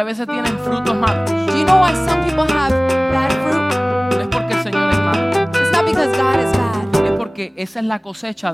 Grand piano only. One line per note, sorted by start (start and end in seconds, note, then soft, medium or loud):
0.66 0.83 B3 medium
0.66 0.83 B4 medium
0.86 1.02 G3 medium
0.86 1.03 G4 medium
1.08 1.40 E4 medium
1.08 1.41 E5 medium
1.47 1.80 G3 medium
1.47 1.81 G4 medium
1.88 2.04 A#3 medium
1.88 2.05 A#4 medium
2.08 2.41 D#3 medium
2.08 2.41 D#4 medium
2.49 2.65 G3 medium
2.49 2.66 G4 medium
2.69 3.02 C4 medium
2.69 3.02 C5 medium
3.10 3.43 D#3 medium
3.10 3.43 D#4 medium
3.50 3.83 G3 medium
3.50 3.83 G4 medium
3.92 4.08 B3 medium
3.92 4.08 B4 medium
4.11 4.28 G3 medium
4.11 4.28 G4 medium
4.32 4.65 E4 medium
4.32 4.65 E5 medium
4.72 5.05 G3 medium
4.72 5.05 G4 medium
5.12 5.29 B3 medium
5.12 5.29 B4 medium
5.34 5.67 E3 medium
5.34 5.66 E4 medium
5.74 5.90 G3 medium
5.74 5.90 G4 medium
5.95 6.27 B3 medium
5.95 6.27 B4 medium
6.34 6.67 E3 medium
6.34 6.67 E4 medium
6.75 6.91 G3 medium
6.75 6.91 G4 medium
6.93 7.12 G3 medium
6.93 7.13 D4 medium
6.93 7.13 E4 medium
6.93 7.13 G4 medium
6.93 7.13 B4 medium
6.93 7.13 D5 medium